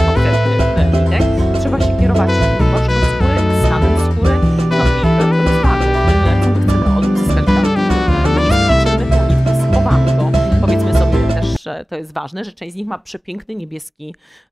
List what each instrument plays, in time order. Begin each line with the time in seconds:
Already playing: fingered electric bass E2, nylon-string guitar E3 C4 G4 B4, trumpet A4, cavaquinho G5
0.00 cavaquinho C5 E5
0.15 fingered electric bass A2, nylon-string guitar A3 C4 G4 B4, cavaquinho A4 C5 E5 G5, trumpet B4, kick, ride
0.32 cavaquinho C5 E5 G5, cross-stick
0.45 nylon-string guitar C4 G4 B4, muted cavaquinho stroke, ride
0.59 cavaquinho C5 E5 G5, kick, cross-stick, ride
0.77 fingered electric bass E2, nylon-string guitar E3, kick, ride
0.92 nylon-string guitar C4 G4 B4, cavaquinho C5 E5 G5, cross-stick
1.05 cavaquinho A4 C5 E5 G5, ride
1.17 fingered electric bass G1, nylon-string guitar C4 E4 A4, cavaquinho E5 G5, kick, cross-stick, ride
1.22 cavaquinho C5
1.37 fingered electric bass F#1, nylon-string guitar F#3, cavaquinho F#4 A4 C5 E5, kick, ride
1.54 cavaquinho A4 C5 E5, cross-stick
1.67 nylon-string guitar C4 E4 A4, muted cavaquinho stroke, ride
1.78 fingered electric bass F#1, cavaquinho C5 E5, kick, cross-stick, ride
1.82 cavaquinho A4
1.98 fingered electric bass F#2, nylon-string guitar F#3, kick, ride
2.14 nylon-string guitar C4 E4 A4, cavaquinho A4 C5 E5, cross-stick
2.27 cavaquinho F#4 A4 C5 E5, trumpet B4, ride
2.39 fingered electric bass A1, cavaquinho C5 E5, kick, cross-stick, ride
2.43 cavaquinho A4
2.59 fingered electric bass B1, nylon-string guitar B2 F#3 A3 D#4, cavaquinho D#4 A4 B4 D#5, trumpet A4, kick, ride
2.75 cavaquinho A4 B4 D#5, cross-stick
2.88 nylon-string guitar F#3 A3 D#4, trumpet B4, muted cavaquinho stroke, ride
3.02 cavaquinho A4 B4 D#5, kick, cross-stick, ride
3.20 nylon-string guitar F#2, fingered electric bass F#2, trumpet A4, kick, ride
3.36 nylon-string guitar F#3 A3 D#4, cavaquinho A4 B4 D#5, cross-stick
3.49 cavaquinho D#4 A4 B4 D#5, ride
3.61 fingered electric bass B1, cavaquinho D#5, kick, cross-stick, ride
3.65 cavaquinho A4 B4
3.81 fingered electric bass E2, nylon-string guitar E3 B3 D4 G4, cavaquinho E4 G4 B4 D5, kick, ride
3.97 cavaquinho G4 B4 D5, cross-stick
4.10 muted cavaquinho stroke, ride
4.22 fingered electric bass E2, nylon-string guitar B3 D4 G4, cavaquinho D5, kick, cross-stick, ride
4.26 cavaquinho G4 B4
4.42 nylon-string guitar B2, fingered electric bass E3, kick, ride
4.58 cavaquinho G4 B4 D5, cross-stick
4.71 nylon-string guitar B3 D4 G4, cavaquinho E4 G4 B4 D5, trumpet B4, ride
4.82 fingered electric bass B1, cavaquinho B4 D5, kick, cross-stick, ride
4.87 cavaquinho G4
5.03 fingered electric bass E3, nylon-string guitar E3, cavaquinho E4 G4 B4 D5, trumpet A4, kick, ride
5.19 nylon-string guitar B3 D4 G4, cavaquinho G4 B4 D5, cross-stick
5.32 trumpet B4, muted cavaquinho stroke, ride
5.46 cavaquinho G4 B4 D5, kick, cross-stick, ride
5.64 fingered electric bass B1, nylon-string guitar B2 B3 D4 G4, trumpet G4, kick, ride
5.80 cavaquinho G4 B4 D5, cross-stick
5.93 cavaquinho E4 G4 B4 D5, ride
6.04 fingered electric bass E2, cavaquinho D5, kick, cross-stick, ride
6.09 cavaquinho G4 B4
6.25 fingered electric bass G2, nylon-string guitar G2 F3 B3 D4, cavaquinho F4 G4 B4 D5, kick, ride
6.42 cavaquinho G4 B4 D5, cross-stick
6.54 nylon-string guitar F3 B3 D4, muted cavaquinho stroke, ride
6.65 fingered electric bass G2, cavaquinho D5, kick, cross-stick, ride
6.69 cavaquinho G4 B4
6.86 nylon-string guitar D3, fingered electric bass G3, kick, ride
7.02 nylon-string guitar F3 B3 D4, cavaquinho G4 B4 D5, cross-stick
7.15 cavaquinho F4 G4 B4 D5, ride
7.26 fingered electric bass D2, cavaquinho D5, kick, cross-stick, ride
7.30 cavaquinho G4 B4
7.46 nylon-string guitar G2 F3 B3 D4, fingered electric bass G3, cavaquinho F4 G4 B4 D5, trumpet B4, kick, ride
7.63 cavaquinho G4 B4 D5, trumpet A4, cross-stick
7.76 nylon-string guitar F3 B3 D4, trumpet G4, muted cavaquinho stroke, ride
7.89 trumpet F#4, cavaquinho G4 B4 D5, kick, cross-stick, ride
8.08 fingered electric bass D2, nylon-string guitar D3, trumpet F4, kick, ride
8.23 nylon-string guitar F3 B3 D4, cavaquinho G4 B4 D5, trumpet A4, cross-stick
8.36 cavaquinho F4 G4 B4 D5, trumpet D5, ride
8.48 fingered electric bass G2, nylon-string guitar G3 A3, cavaquinho G4 B4 D5, trumpet F5, kick, cross-stick, ride
8.53 nylon-string guitar E4
8.68 fingered electric bass C2, nylon-string guitar C3, cavaquinho E4 A4 C5 E5, trumpet E5, kick, ride
8.84 trumpet A4, cavaquinho A4 C5 E5, cross-stick
8.97 nylon-string guitar G3 A3 E4, muted cavaquinho stroke, ride
9.09 fingered electric bass C2, cavaquinho C5 E5, kick, cross-stick, ride
9.14 cavaquinho A4
9.29 nylon-string guitar G2, fingered electric bass C3, kick, ride
9.46 nylon-string guitar G3 A3 E4, cavaquinho A4 C5 E5, cross-stick
9.59 cavaquinho E4 A4 C5 E5, ride
9.70 fingered electric bass G2, cavaquinho E5, kick, cross-stick, ride
9.74 cavaquinho A4 C5
9.90 nylon-string guitar C3 G3 A3 E4, fingered electric bass C3, cavaquinho E4 A4 C5 E5, kick, ride
10.06 cavaquinho A4 C5 E5, cross-stick
10.19 nylon-string guitar G3 A3 E4, muted cavaquinho stroke, ride
10.34 cavaquinho A4 C5 E5, kick, cross-stick, ride
10.51 nylon-string guitar G2, fingered electric bass G2, kick, ride
10.68 nylon-string guitar G3 A3 E4, cavaquinho A4 C5 E5, cross-stick
10.80 cavaquinho E4 A4 C5 E5, ride
10.92 fingered electric bass C2, cavaquinho C5 E5, kick, cross-stick, ride
10.97 cavaquinho A4
11.12 fingered electric bass A1, nylon-string guitar A2 G3 C4 E4, cavaquinho G4 C5 E5 A5, kick, ride
11.29 cavaquinho C5 E5 A5, cross-stick
11.42 nylon-string guitar G3 C4 E4, muted cavaquinho stroke, ride
11.53 fingered electric bass A1